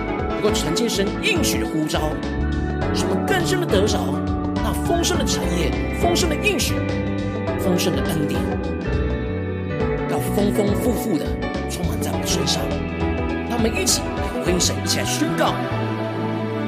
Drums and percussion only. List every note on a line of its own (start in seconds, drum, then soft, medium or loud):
0.08 closed hi-hat soft
0.19 kick medium
0.19 closed hi-hat medium
0.37 closed hi-hat medium
0.48 kick loud
0.48 closed hi-hat medium
0.48 crash loud
0.48 tambourine medium
0.66 closed hi-hat soft
0.78 closed hi-hat medium
0.95 closed hi-hat medium
1.07 snare loud
1.07 closed hi-hat medium
1.07 tambourine medium
1.24 closed hi-hat medium
1.36 kick medium
1.36 closed hi-hat medium
1.36 tambourine medium
1.53 kick medium
1.53 closed hi-hat medium
1.65 closed hi-hat medium
1.65 tambourine medium
1.82 closed hi-hat medium
1.94 kick medium
1.94 closed hi-hat medium
1.94 tambourine medium
2.11 closed hi-hat soft
2.23 snare loud
2.23 closed hi-hat medium
2.23 tambourine medium
2.41 closed hi-hat medium
2.52 open hi-hat medium
2.52 tambourine medium
2.70 closed hi-hat medium
2.81 closed hi-hat medium
2.81 tambourine medium
2.99 closed hi-hat medium
3.10 closed hi-hat medium
3.28 closed hi-hat medium
3.40 snare loud
3.40 closed hi-hat medium
3.40 tambourine medium
3.57 closed hi-hat medium
3.69 kick medium
3.69 closed hi-hat medium
3.69 tambourine medium
3.86 kick medium
3.86 closed hi-hat medium
3.98 closed hi-hat medium
3.98 tambourine medium
4.15 closed hi-hat medium
4.27 kick medium
4.27 closed hi-hat medium
4.27 tambourine medium
4.45 closed hi-hat soft
4.56 snare loud
4.56 closed hi-hat medium
4.56 tambourine medium
4.74 closed hi-hat soft
4.85 kick loud
4.85 open hi-hat medium
4.85 tambourine medium
5.03 closed hi-hat medium
5.14 kick loud
5.14 closed hi-hat medium
5.14 tambourine medium
5.32 closed hi-hat soft
5.43 closed hi-hat medium
5.61 closed hi-hat medium
5.73 snare loud
5.73 closed hi-hat medium
5.73 tambourine medium
5.90 closed hi-hat medium
6.02 kick medium
6.02 closed hi-hat medium
6.02 tambourine medium
6.19 kick medium
6.19 closed hi-hat medium
6.31 closed hi-hat medium
6.31 tambourine medium
6.48 closed hi-hat medium
6.60 kick loud
6.60 closed hi-hat medium
6.60 tambourine medium
6.77 closed hi-hat soft
6.89 snare loud
6.89 closed hi-hat medium
6.89 tambourine medium
7.07 closed hi-hat medium
7.18 open hi-hat medium
7.18 tambourine medium
7.36 closed hi-hat medium
7.47 closed hi-hat medium
7.47 tambourine medium
7.65 closed hi-hat soft
7.76 closed hi-hat medium
7.94 kick medium
7.94 closed hi-hat medium
8.05 snare loud
8.05 closed hi-hat medium
8.05 tambourine medium
8.23 closed hi-hat medium
8.34 kick medium
8.34 open hi-hat medium
8.34 tambourine medium
8.52 kick medium
8.52 closed hi-hat medium
8.63 closed hi-hat medium
8.63 tambourine medium
8.81 snare medium
8.81 closed hi-hat medium
8.93 kick medium
8.93 closed hi-hat medium
8.93 tambourine medium
9.10 closed hi-hat soft
9.80 kick loud
9.80 closed hi-hat medium
9.80 tambourine medium
9.98 closed hi-hat medium
10.09 closed hi-hat medium
10.27 closed hi-hat medium
10.38 snare loud
10.38 closed hi-hat medium
10.38 tambourine medium
10.56 closed hi-hat medium
10.67 kick medium
10.67 closed hi-hat medium
10.67 tambourine medium
10.85 kick loud
10.85 closed hi-hat medium
10.96 closed hi-hat medium
10.96 tambourine medium
11.14 closed hi-hat medium
11.25 kick loud
11.25 closed hi-hat medium
11.25 tambourine medium
11.43 closed hi-hat soft
11.54 snare loud
11.54 closed hi-hat medium
11.54 tambourine medium
11.72 closed hi-hat soft
11.83 open hi-hat medium
11.83 tambourine medium
12.01 closed hi-hat medium
12.13 closed hi-hat medium
12.13 tambourine medium
12.30 closed hi-hat soft
12.42 closed hi-hat medium
12.59 closed hi-hat medium
12.71 snare loud
12.71 closed hi-hat medium
12.71 tambourine medium
12.89 closed hi-hat medium
13.00 kick loud
13.00 closed hi-hat medium
13.00 tambourine medium
13.18 kick loud
13.18 closed hi-hat medium
13.29 closed hi-hat medium
13.29 tambourine medium
13.47 closed hi-hat medium
13.58 kick loud
13.58 closed hi-hat medium
13.58 tambourine medium
13.76 closed hi-hat soft
13.88 snare loud
13.88 closed hi-hat medium
13.88 tambourine medium
14.05 closed hi-hat medium
14.17 kick loud
14.17 open hi-hat medium
14.17 tambourine medium
14.35 closed hi-hat medium
14.46 kick loud
14.46 closed hi-hat medium
14.46 tambourine medium